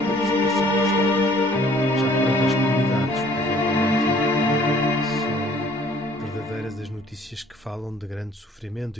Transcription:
0, 0, Header, 1, 3, 480
1, 0, Start_track
1, 0, Tempo, 500000
1, 8244, End_track
2, 0, Start_track
2, 0, Title_t, "Harp"
2, 0, Program_c, 0, 46
2, 0, Note_on_c, 0, 57, 63
2, 239, Note_off_c, 0, 57, 0
2, 8244, End_track
3, 0, Start_track
3, 0, Title_t, "String section"
3, 0, Program_c, 1, 48
3, 7, Note_on_c, 1, 55, 80
3, 7, Note_on_c, 1, 62, 76
3, 7, Note_on_c, 1, 70, 88
3, 1469, Note_off_c, 1, 55, 0
3, 1469, Note_off_c, 1, 62, 0
3, 1469, Note_off_c, 1, 70, 0
3, 1487, Note_on_c, 1, 48, 81
3, 1487, Note_on_c, 1, 55, 75
3, 1487, Note_on_c, 1, 63, 88
3, 2947, Note_off_c, 1, 48, 0
3, 2947, Note_off_c, 1, 55, 0
3, 2947, Note_off_c, 1, 63, 0
3, 2961, Note_on_c, 1, 50, 82
3, 2961, Note_on_c, 1, 57, 74
3, 2962, Note_on_c, 1, 65, 89
3, 6319, Note_off_c, 1, 50, 0
3, 6319, Note_off_c, 1, 57, 0
3, 6319, Note_off_c, 1, 65, 0
3, 8244, End_track
0, 0, End_of_file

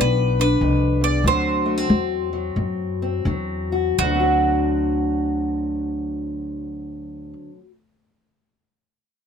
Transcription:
0, 0, Header, 1, 4, 480
1, 0, Start_track
1, 0, Tempo, 633580
1, 948, Time_signature, 4, 2, 24, 8
1, 1440, Tempo, 683371
1, 2400, Tempo, 739827
1, 6288, End_track
2, 0, Start_track
2, 0, Title_t, "Mandolin"
2, 0, Program_c, 0, 25
2, 5, Note_on_c, 0, 71, 88
2, 301, Note_off_c, 0, 71, 0
2, 310, Note_on_c, 0, 71, 89
2, 784, Note_off_c, 0, 71, 0
2, 787, Note_on_c, 0, 74, 83
2, 962, Note_off_c, 0, 74, 0
2, 966, Note_on_c, 0, 72, 83
2, 2381, Note_off_c, 0, 72, 0
2, 2866, Note_on_c, 0, 66, 88
2, 5034, Note_off_c, 0, 66, 0
2, 6288, End_track
3, 0, Start_track
3, 0, Title_t, "Steel-string acoustic guitar"
3, 0, Program_c, 1, 25
3, 0, Note_on_c, 1, 59, 62
3, 0, Note_on_c, 1, 62, 57
3, 0, Note_on_c, 1, 65, 70
3, 5, Note_on_c, 1, 50, 67
3, 296, Note_off_c, 1, 62, 0
3, 299, Note_on_c, 1, 62, 64
3, 436, Note_off_c, 1, 50, 0
3, 470, Note_on_c, 1, 41, 64
3, 762, Note_off_c, 1, 41, 0
3, 765, Note_on_c, 1, 40, 62
3, 928, Note_off_c, 1, 65, 0
3, 932, Note_off_c, 1, 59, 0
3, 946, Note_off_c, 1, 40, 0
3, 950, Note_on_c, 1, 38, 74
3, 955, Note_on_c, 1, 50, 64
3, 955, Note_on_c, 1, 54, 61
3, 963, Note_off_c, 1, 62, 0
3, 966, Note_on_c, 1, 60, 65
3, 968, Note_on_c, 1, 66, 69
3, 1251, Note_off_c, 1, 60, 0
3, 1254, Note_on_c, 1, 57, 62
3, 1345, Note_off_c, 1, 57, 0
3, 1345, Note_on_c, 1, 60, 49
3, 1405, Note_off_c, 1, 38, 0
3, 1429, Note_off_c, 1, 50, 0
3, 1438, Note_on_c, 1, 50, 67
3, 1732, Note_off_c, 1, 54, 0
3, 1740, Note_on_c, 1, 54, 55
3, 1875, Note_off_c, 1, 50, 0
3, 1908, Note_on_c, 1, 45, 61
3, 2216, Note_off_c, 1, 60, 0
3, 2228, Note_on_c, 1, 60, 58
3, 2362, Note_off_c, 1, 45, 0
3, 2389, Note_on_c, 1, 50, 64
3, 2390, Note_off_c, 1, 54, 0
3, 2398, Note_on_c, 1, 54, 60
3, 2687, Note_off_c, 1, 66, 0
3, 2695, Note_on_c, 1, 66, 61
3, 2831, Note_off_c, 1, 50, 0
3, 2850, Note_off_c, 1, 66, 0
3, 2855, Note_off_c, 1, 60, 0
3, 2872, Note_on_c, 1, 38, 62
3, 2902, Note_on_c, 1, 50, 62
3, 2927, Note_off_c, 1, 54, 0
3, 2935, Note_on_c, 1, 54, 58
3, 2969, Note_on_c, 1, 60, 55
3, 3003, Note_on_c, 1, 66, 55
3, 5143, Note_off_c, 1, 38, 0
3, 5173, Note_off_c, 1, 50, 0
3, 5206, Note_off_c, 1, 54, 0
3, 5240, Note_off_c, 1, 60, 0
3, 5274, Note_off_c, 1, 66, 0
3, 6288, End_track
4, 0, Start_track
4, 0, Title_t, "Upright bass"
4, 0, Program_c, 2, 32
4, 0, Note_on_c, 2, 35, 86
4, 452, Note_off_c, 2, 35, 0
4, 462, Note_on_c, 2, 36, 86
4, 930, Note_off_c, 2, 36, 0
4, 938, Note_on_c, 2, 38, 83
4, 1420, Note_off_c, 2, 38, 0
4, 1436, Note_on_c, 2, 40, 91
4, 1895, Note_off_c, 2, 40, 0
4, 1904, Note_on_c, 2, 42, 86
4, 2382, Note_off_c, 2, 42, 0
4, 2389, Note_on_c, 2, 40, 89
4, 2852, Note_off_c, 2, 40, 0
4, 2865, Note_on_c, 2, 38, 85
4, 5033, Note_off_c, 2, 38, 0
4, 6288, End_track
0, 0, End_of_file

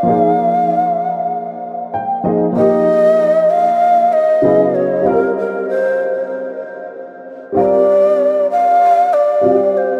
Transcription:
0, 0, Header, 1, 3, 480
1, 0, Start_track
1, 0, Tempo, 625000
1, 45, Time_signature, 4, 2, 24, 8
1, 7678, End_track
2, 0, Start_track
2, 0, Title_t, "Shakuhachi"
2, 0, Program_c, 0, 77
2, 0, Note_on_c, 0, 77, 93
2, 1487, Note_off_c, 0, 77, 0
2, 1970, Note_on_c, 0, 75, 116
2, 2688, Note_on_c, 0, 77, 105
2, 2700, Note_off_c, 0, 75, 0
2, 3169, Note_on_c, 0, 75, 94
2, 3181, Note_off_c, 0, 77, 0
2, 3647, Note_on_c, 0, 73, 84
2, 3659, Note_off_c, 0, 75, 0
2, 3892, Note_on_c, 0, 70, 96
2, 3903, Note_off_c, 0, 73, 0
2, 4126, Note_off_c, 0, 70, 0
2, 4131, Note_on_c, 0, 70, 81
2, 4351, Note_off_c, 0, 70, 0
2, 4370, Note_on_c, 0, 72, 84
2, 4817, Note_off_c, 0, 72, 0
2, 5824, Note_on_c, 0, 74, 109
2, 6504, Note_off_c, 0, 74, 0
2, 6538, Note_on_c, 0, 77, 116
2, 7014, Note_on_c, 0, 74, 94
2, 7025, Note_off_c, 0, 77, 0
2, 7505, Note_on_c, 0, 72, 87
2, 7516, Note_off_c, 0, 74, 0
2, 7678, Note_off_c, 0, 72, 0
2, 7678, End_track
3, 0, Start_track
3, 0, Title_t, "Upright piano"
3, 0, Program_c, 1, 0
3, 23, Note_on_c, 1, 53, 58
3, 37, Note_on_c, 1, 58, 55
3, 56, Note_on_c, 1, 63, 56
3, 72, Note_on_c, 1, 68, 67
3, 1488, Note_on_c, 1, 79, 67
3, 1683, Note_off_c, 1, 53, 0
3, 1690, Note_off_c, 1, 58, 0
3, 1700, Note_off_c, 1, 63, 0
3, 1708, Note_off_c, 1, 68, 0
3, 1710, Note_off_c, 1, 79, 0
3, 1717, Note_on_c, 1, 53, 52
3, 1723, Note_on_c, 1, 58, 48
3, 1726, Note_on_c, 1, 75, 64
3, 1732, Note_on_c, 1, 63, 49
3, 1741, Note_on_c, 1, 68, 58
3, 1927, Note_off_c, 1, 53, 0
3, 1939, Note_on_c, 1, 53, 60
3, 1947, Note_off_c, 1, 58, 0
3, 1949, Note_off_c, 1, 75, 0
3, 1958, Note_on_c, 1, 58, 55
3, 1963, Note_off_c, 1, 63, 0
3, 1973, Note_off_c, 1, 68, 0
3, 1974, Note_on_c, 1, 63, 55
3, 1991, Note_on_c, 1, 67, 68
3, 3363, Note_off_c, 1, 53, 0
3, 3373, Note_off_c, 1, 58, 0
3, 3381, Note_off_c, 1, 63, 0
3, 3389, Note_off_c, 1, 67, 0
3, 3393, Note_on_c, 1, 49, 63
3, 3400, Note_on_c, 1, 54, 56
3, 3407, Note_on_c, 1, 59, 56
3, 3411, Note_on_c, 1, 64, 57
3, 3416, Note_on_c, 1, 68, 68
3, 3852, Note_on_c, 1, 55, 59
3, 3869, Note_on_c, 1, 60, 56
3, 3879, Note_off_c, 1, 49, 0
3, 3882, Note_off_c, 1, 54, 0
3, 3886, Note_off_c, 1, 59, 0
3, 3886, Note_on_c, 1, 65, 55
3, 3888, Note_off_c, 1, 64, 0
3, 3890, Note_off_c, 1, 68, 0
3, 3904, Note_on_c, 1, 70, 67
3, 5758, Note_off_c, 1, 55, 0
3, 5766, Note_off_c, 1, 60, 0
3, 5774, Note_off_c, 1, 65, 0
3, 5777, Note_on_c, 1, 55, 61
3, 5784, Note_off_c, 1, 70, 0
3, 5794, Note_on_c, 1, 60, 57
3, 5810, Note_on_c, 1, 65, 60
3, 5824, Note_on_c, 1, 70, 67
3, 7202, Note_off_c, 1, 55, 0
3, 7211, Note_off_c, 1, 60, 0
3, 7219, Note_off_c, 1, 65, 0
3, 7226, Note_off_c, 1, 70, 0
3, 7227, Note_on_c, 1, 55, 49
3, 7237, Note_on_c, 1, 60, 43
3, 7242, Note_on_c, 1, 65, 44
3, 7251, Note_on_c, 1, 66, 43
3, 7303, Note_on_c, 1, 67, 53
3, 7307, Note_off_c, 1, 66, 0
3, 7678, Note_off_c, 1, 55, 0
3, 7678, Note_off_c, 1, 60, 0
3, 7678, Note_off_c, 1, 65, 0
3, 7678, Note_off_c, 1, 67, 0
3, 7678, End_track
0, 0, End_of_file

